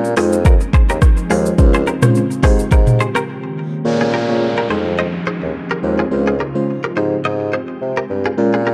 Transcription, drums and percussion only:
0, 0, Header, 1, 2, 480
1, 0, Start_track
1, 0, Key_signature, -4, "major"
1, 0, Tempo, 566038
1, 1343, Time_signature, 4, 2, 24, 8
1, 7407, End_track
2, 0, Start_track
2, 0, Title_t, "Drums"
2, 38, Note_on_c, 9, 82, 53
2, 123, Note_off_c, 9, 82, 0
2, 141, Note_on_c, 9, 46, 67
2, 141, Note_on_c, 9, 82, 49
2, 145, Note_on_c, 9, 37, 103
2, 226, Note_off_c, 9, 46, 0
2, 226, Note_off_c, 9, 82, 0
2, 229, Note_off_c, 9, 37, 0
2, 276, Note_on_c, 9, 82, 98
2, 360, Note_off_c, 9, 82, 0
2, 382, Note_on_c, 9, 36, 100
2, 382, Note_on_c, 9, 82, 80
2, 467, Note_off_c, 9, 36, 0
2, 467, Note_off_c, 9, 82, 0
2, 514, Note_on_c, 9, 82, 51
2, 599, Note_off_c, 9, 82, 0
2, 623, Note_on_c, 9, 36, 105
2, 626, Note_on_c, 9, 82, 61
2, 707, Note_off_c, 9, 36, 0
2, 711, Note_off_c, 9, 82, 0
2, 757, Note_on_c, 9, 82, 71
2, 842, Note_off_c, 9, 82, 0
2, 863, Note_on_c, 9, 36, 103
2, 863, Note_on_c, 9, 37, 103
2, 863, Note_on_c, 9, 82, 79
2, 948, Note_off_c, 9, 36, 0
2, 948, Note_off_c, 9, 37, 0
2, 948, Note_off_c, 9, 82, 0
2, 992, Note_on_c, 9, 82, 55
2, 1077, Note_off_c, 9, 82, 0
2, 1105, Note_on_c, 9, 46, 66
2, 1105, Note_on_c, 9, 82, 46
2, 1190, Note_off_c, 9, 46, 0
2, 1190, Note_off_c, 9, 82, 0
2, 1236, Note_on_c, 9, 82, 88
2, 1320, Note_off_c, 9, 82, 0
2, 1343, Note_on_c, 9, 82, 68
2, 1344, Note_on_c, 9, 36, 111
2, 1428, Note_off_c, 9, 36, 0
2, 1428, Note_off_c, 9, 82, 0
2, 1473, Note_on_c, 9, 82, 51
2, 1558, Note_off_c, 9, 82, 0
2, 1585, Note_on_c, 9, 82, 65
2, 1670, Note_off_c, 9, 82, 0
2, 1716, Note_on_c, 9, 45, 98
2, 1716, Note_on_c, 9, 82, 103
2, 1718, Note_on_c, 9, 37, 123
2, 1800, Note_off_c, 9, 82, 0
2, 1801, Note_off_c, 9, 45, 0
2, 1803, Note_off_c, 9, 37, 0
2, 1824, Note_on_c, 9, 82, 69
2, 1909, Note_off_c, 9, 82, 0
2, 1959, Note_on_c, 9, 82, 54
2, 2044, Note_off_c, 9, 82, 0
2, 2062, Note_on_c, 9, 36, 88
2, 2062, Note_on_c, 9, 46, 64
2, 2062, Note_on_c, 9, 82, 47
2, 2065, Note_on_c, 9, 37, 99
2, 2147, Note_off_c, 9, 36, 0
2, 2147, Note_off_c, 9, 46, 0
2, 2147, Note_off_c, 9, 82, 0
2, 2150, Note_off_c, 9, 37, 0
2, 2196, Note_on_c, 9, 82, 97
2, 2281, Note_off_c, 9, 82, 0
2, 2302, Note_on_c, 9, 36, 104
2, 2302, Note_on_c, 9, 82, 79
2, 2387, Note_off_c, 9, 36, 0
2, 2387, Note_off_c, 9, 82, 0
2, 2434, Note_on_c, 9, 45, 86
2, 2434, Note_on_c, 9, 82, 49
2, 2519, Note_off_c, 9, 45, 0
2, 2519, Note_off_c, 9, 82, 0
2, 2547, Note_on_c, 9, 82, 63
2, 2632, Note_off_c, 9, 82, 0
2, 2672, Note_on_c, 9, 37, 89
2, 2677, Note_on_c, 9, 82, 74
2, 2757, Note_off_c, 9, 37, 0
2, 2762, Note_off_c, 9, 82, 0
2, 7407, End_track
0, 0, End_of_file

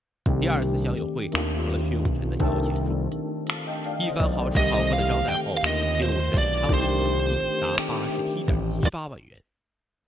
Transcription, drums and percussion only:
0, 0, Header, 1, 2, 480
1, 0, Start_track
1, 0, Tempo, 714286
1, 175, Time_signature, 6, 3, 24, 8
1, 5979, End_track
2, 0, Start_track
2, 0, Title_t, "Drums"
2, 174, Note_on_c, 9, 42, 61
2, 175, Note_on_c, 9, 36, 83
2, 242, Note_off_c, 9, 36, 0
2, 242, Note_off_c, 9, 42, 0
2, 417, Note_on_c, 9, 42, 42
2, 484, Note_off_c, 9, 42, 0
2, 654, Note_on_c, 9, 42, 35
2, 721, Note_off_c, 9, 42, 0
2, 889, Note_on_c, 9, 42, 56
2, 908, Note_on_c, 9, 26, 88
2, 956, Note_off_c, 9, 42, 0
2, 975, Note_off_c, 9, 26, 0
2, 1138, Note_on_c, 9, 42, 38
2, 1206, Note_off_c, 9, 42, 0
2, 1380, Note_on_c, 9, 36, 78
2, 1380, Note_on_c, 9, 42, 46
2, 1447, Note_off_c, 9, 36, 0
2, 1447, Note_off_c, 9, 42, 0
2, 1611, Note_on_c, 9, 42, 63
2, 1614, Note_on_c, 9, 36, 79
2, 1678, Note_off_c, 9, 42, 0
2, 1681, Note_off_c, 9, 36, 0
2, 1854, Note_on_c, 9, 42, 43
2, 1922, Note_off_c, 9, 42, 0
2, 2095, Note_on_c, 9, 42, 40
2, 2162, Note_off_c, 9, 42, 0
2, 2330, Note_on_c, 9, 42, 59
2, 2350, Note_on_c, 9, 26, 90
2, 2397, Note_off_c, 9, 42, 0
2, 2417, Note_off_c, 9, 26, 0
2, 2582, Note_on_c, 9, 42, 41
2, 2649, Note_off_c, 9, 42, 0
2, 2823, Note_on_c, 9, 36, 74
2, 2827, Note_on_c, 9, 42, 44
2, 2890, Note_off_c, 9, 36, 0
2, 2894, Note_off_c, 9, 42, 0
2, 3058, Note_on_c, 9, 36, 91
2, 3061, Note_on_c, 9, 42, 62
2, 3061, Note_on_c, 9, 49, 71
2, 3125, Note_off_c, 9, 36, 0
2, 3128, Note_off_c, 9, 42, 0
2, 3128, Note_off_c, 9, 49, 0
2, 3299, Note_on_c, 9, 42, 44
2, 3366, Note_off_c, 9, 42, 0
2, 3539, Note_on_c, 9, 42, 39
2, 3606, Note_off_c, 9, 42, 0
2, 3772, Note_on_c, 9, 42, 60
2, 3792, Note_on_c, 9, 26, 93
2, 3839, Note_off_c, 9, 42, 0
2, 3859, Note_off_c, 9, 26, 0
2, 4018, Note_on_c, 9, 42, 41
2, 4085, Note_off_c, 9, 42, 0
2, 4260, Note_on_c, 9, 36, 81
2, 4261, Note_on_c, 9, 42, 45
2, 4328, Note_off_c, 9, 36, 0
2, 4328, Note_off_c, 9, 42, 0
2, 4496, Note_on_c, 9, 36, 86
2, 4498, Note_on_c, 9, 42, 67
2, 4564, Note_off_c, 9, 36, 0
2, 4565, Note_off_c, 9, 42, 0
2, 4739, Note_on_c, 9, 42, 46
2, 4807, Note_off_c, 9, 42, 0
2, 4974, Note_on_c, 9, 42, 38
2, 5041, Note_off_c, 9, 42, 0
2, 5208, Note_on_c, 9, 42, 57
2, 5228, Note_on_c, 9, 26, 94
2, 5275, Note_off_c, 9, 42, 0
2, 5295, Note_off_c, 9, 26, 0
2, 5457, Note_on_c, 9, 42, 41
2, 5524, Note_off_c, 9, 42, 0
2, 5699, Note_on_c, 9, 42, 46
2, 5700, Note_on_c, 9, 36, 79
2, 5767, Note_off_c, 9, 36, 0
2, 5767, Note_off_c, 9, 42, 0
2, 5934, Note_on_c, 9, 36, 91
2, 5934, Note_on_c, 9, 42, 68
2, 5979, Note_off_c, 9, 36, 0
2, 5979, Note_off_c, 9, 42, 0
2, 5979, End_track
0, 0, End_of_file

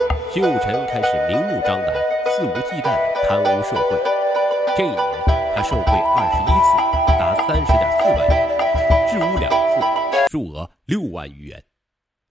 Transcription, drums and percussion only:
0, 0, Header, 1, 2, 480
1, 0, Start_track
1, 0, Tempo, 607287
1, 327, Time_signature, 2, 2, 24, 8
1, 8119, End_track
2, 0, Start_track
2, 0, Title_t, "Bombo"
2, 80, Note_on_c, 9, 37, 51
2, 80, Note_on_c, 9, 43, 53
2, 159, Note_off_c, 9, 37, 0
2, 159, Note_off_c, 9, 43, 0
2, 4165, Note_on_c, 9, 43, 72
2, 4244, Note_off_c, 9, 43, 0
2, 4403, Note_on_c, 9, 37, 45
2, 4483, Note_off_c, 9, 37, 0
2, 4526, Note_on_c, 9, 43, 45
2, 4605, Note_off_c, 9, 43, 0
2, 4640, Note_on_c, 9, 43, 56
2, 4719, Note_off_c, 9, 43, 0
2, 4885, Note_on_c, 9, 37, 49
2, 4964, Note_off_c, 9, 37, 0
2, 5006, Note_on_c, 9, 43, 43
2, 5085, Note_off_c, 9, 43, 0
2, 5127, Note_on_c, 9, 43, 65
2, 5206, Note_off_c, 9, 43, 0
2, 5363, Note_on_c, 9, 37, 47
2, 5442, Note_off_c, 9, 37, 0
2, 5479, Note_on_c, 9, 43, 44
2, 5558, Note_off_c, 9, 43, 0
2, 5598, Note_on_c, 9, 43, 68
2, 5678, Note_off_c, 9, 43, 0
2, 5842, Note_on_c, 9, 37, 60
2, 5921, Note_off_c, 9, 37, 0
2, 5962, Note_on_c, 9, 43, 60
2, 6041, Note_off_c, 9, 43, 0
2, 6078, Note_on_c, 9, 43, 67
2, 6157, Note_off_c, 9, 43, 0
2, 6320, Note_on_c, 9, 37, 54
2, 6399, Note_off_c, 9, 37, 0
2, 6434, Note_on_c, 9, 43, 49
2, 6514, Note_off_c, 9, 43, 0
2, 6548, Note_on_c, 9, 43, 65
2, 6627, Note_off_c, 9, 43, 0
2, 6793, Note_on_c, 9, 37, 51
2, 6872, Note_off_c, 9, 37, 0
2, 6911, Note_on_c, 9, 43, 50
2, 6991, Note_off_c, 9, 43, 0
2, 7034, Note_on_c, 9, 43, 68
2, 7113, Note_off_c, 9, 43, 0
2, 7282, Note_on_c, 9, 37, 46
2, 7361, Note_off_c, 9, 37, 0
2, 7402, Note_on_c, 9, 43, 44
2, 7481, Note_off_c, 9, 43, 0
2, 8119, End_track
0, 0, End_of_file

